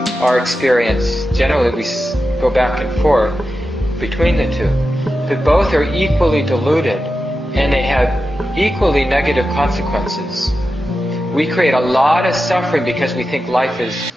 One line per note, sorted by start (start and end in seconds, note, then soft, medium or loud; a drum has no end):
0.00 0.91 F3 medium
0.00 0.92 F3 medium
0.00 0.91 C4 medium
0.00 1.72 C4 medium
0.00 0.91 D#4 medium
0.00 0.98 D#4 medium
0.00 0.82 G4 medium
0.00 0.90 A#4 medium
0.00 1.76 A#4 medium
0.00 0.85 C5 medium
0.00 0.48 F5 loud
0.00 0.85 F5 medium
0.00 0.85 A#5 medium
0.00 0.87 D6 medium
0.06 snare loud
0.06 closed hi-hat medium
0.27 closed hi-hat medium
0.47 open hi-hat medium
0.88 1.29 G1 loud
0.88 4.22 G2 medium
0.88 2.43 G3 medium
0.88 4.19 A#3 medium
0.88 2.43 F4 medium
0.88 4.19 F4 medium
0.88 10.85 G4 medium
0.88 2.44 G4 medium
0.88 1.38 A#4 loud
0.88 2.44 A#4 medium
0.88 10.85 C5 medium
0.88 2.45 C5 medium
0.88 kick loud
0.88 closed hi-hat medium
1.10 closed hi-hat medium
1.31 1.71 D2 loud
1.31 1.71 F3 medium
1.31 kick medium
1.31 closed hi-hat soft
1.36 1.47 C5 medium
1.45 1.56 A#4 medium
1.52 1.65 A4 medium
1.52 closed hi-hat soft
1.63 1.74 A#4 medium
1.72 2.54 F3 medium
1.72 4.31 A#3 medium
1.72 2.14 C4 medium
1.72 1.93 D5 loud
1.72 cross-stick loud
1.72 closed hi-hat medium
1.93 2.15 D5 loud
1.93 closed hi-hat medium
2.14 2.94 G1 loud
2.14 5.06 C4 medium
2.14 3.80 C5 loud
2.14 kick medium
2.14 closed hi-hat medium
2.35 closed hi-hat soft
2.56 4.31 F3 medium
2.56 closed hi-hat medium
2.76 closed hi-hat soft
2.96 3.62 G1 loud
2.96 4.12 G3 medium
2.96 4.13 F4 medium
2.96 4.13 A4 medium
2.96 4.14 A#4 medium
2.96 4.14 C5 medium
2.96 kick medium
2.96 closed hi-hat medium
3.39 cross-stick loud
3.39 closed hi-hat medium
3.60 3.80 D2 medium
3.60 closed hi-hat medium
3.80 4.21 G1 loud
3.80 kick medium
3.80 closed hi-hat medium
4.20 4.63 C2 loud
4.20 5.76 C3 medium
4.20 7.56 C3 medium
4.20 7.52 D#3 medium
4.20 5.76 A3 medium
4.20 7.52 C4 medium
4.20 5.77 D#4 medium
4.20 5.02 C5 medium
4.20 5.78 D5 medium
4.20 kick loud
4.20 closed hi-hat medium
4.43 closed hi-hat medium
4.64 5.04 C3 loud
4.64 5.04 D#3 medium
4.64 kick medium
4.64 closed hi-hat soft
4.85 closed hi-hat medium
5.06 5.46 C3 loud
5.06 5.88 D#3 medium
5.06 8.39 A3 medium
5.06 5.92 D4 medium
5.06 5.26 D#5 medium
5.06 cross-stick loud
5.06 closed hi-hat medium
5.27 5.40 D#5 medium
5.27 closed hi-hat medium
5.41 5.50 C#5 medium
5.47 6.08 C2 loud
5.47 6.72 D5 loud
5.47 kick medium
5.47 closed hi-hat medium
5.68 closed hi-hat soft
5.88 7.64 D#3 medium
5.88 closed hi-hat medium
6.09 6.90 G2 loud
6.09 kick medium
6.09 closed hi-hat soft
6.29 7.46 C3 medium
6.29 7.46 A3 medium
6.29 7.47 D#4 medium
6.29 7.48 C5 medium
6.29 closed hi-hat medium
6.72 7.58 D#5 loud
6.72 cross-stick loud
6.72 closed hi-hat medium
6.94 closed hi-hat medium
7.14 closed hi-hat medium
7.54 7.96 G1 loud
7.54 10.89 G2 medium
7.54 14.10 F3 medium
7.54 9.09 G3 medium
7.54 10.86 A#3 medium
7.54 9.10 F4 medium
7.54 9.10 A4 medium
7.54 9.11 A#4 medium
7.54 9.11 C5 medium
7.54 8.39 G5 loud
7.54 kick loud
7.54 closed hi-hat medium
7.76 closed hi-hat medium
7.97 8.62 G1 loud
7.97 8.39 F3 medium
7.97 kick medium
7.97 closed hi-hat soft
8.18 closed hi-hat medium
8.39 9.22 F3 medium
8.39 11.72 A#3 medium
8.39 8.79 C4 medium
8.39 9.25 G5 loud
8.39 cross-stick loud
8.39 closed hi-hat medium
8.60 8.80 G2 loud
8.60 closed hi-hat medium
8.81 9.24 G1 loud
8.81 10.97 C4 medium
8.81 kick medium
8.81 closed hi-hat medium
9.02 closed hi-hat soft
9.22 9.62 D2 medium
9.22 11.30 F3 medium
9.22 9.87 A5 loud
9.22 closed hi-hat medium
9.42 closed hi-hat medium
9.62 10.04 G1 loud
9.62 10.79 G3 medium
9.62 10.79 F4 medium
9.62 10.80 G4 medium
9.62 10.80 A#4 medium
9.62 10.81 D5 medium
9.62 kick medium
9.62 closed hi-hat medium
9.86 10.48 A#5 loud
10.05 cross-stick loud
10.05 closed hi-hat medium
10.27 closed hi-hat medium
10.47 10.87 G1 loud
10.47 kick medium
10.47 closed hi-hat medium
10.87 12.42 A#2 medium
10.87 14.10 A#2 medium
10.87 12.43 F3 medium
10.87 14.10 D4 medium
10.87 12.44 F4 medium
10.87 11.75 A#4 loud
10.87 14.10 A5 medium
10.91 10.97 C#5 medium
10.97 12.48 D5 medium
11.30 11.71 F3 medium
11.72 12.54 F3 medium
11.72 14.10 A3 medium
11.72 12.13 D4 medium
11.72 12.15 D5 loud
12.14 14.10 D4 medium
12.14 13.77 D5 loud
12.55 14.10 F3 medium
12.55 reverse cymbal medium
12.96 14.10 A#2 medium
12.96 14.10 F3 medium
12.96 14.10 A4 medium
12.96 14.10 C5 medium